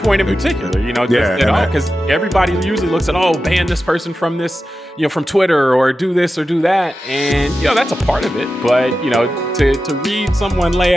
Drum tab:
CC |------------------------------------------------------------------------------------------------|------------------------------------------------------------------------------------------------|x-----------------------------------------------------------------------------------------------|
HH |x-----------x-----------x-----------x-----------x-----------x---x---x---x-----------x--x--x--x--|------------------------------------------------------------------------------------------------|x-----------x-----------x-----------x-----------x-----------x---x---x---x-----------x--x--x--x--|
SD |------------------------r-----------------------------------------------r-----------------------|o-----------------------------------------------------------------------------------------------|------------------------o-----------------------------------------------o-----------------------|
BD |o-----------------o-----------------------------------------o-----------------o-----------------|o-----------------------------------------------------------------------------------------------|o-----------------o-----------------------------------------o-----------------o-----------------|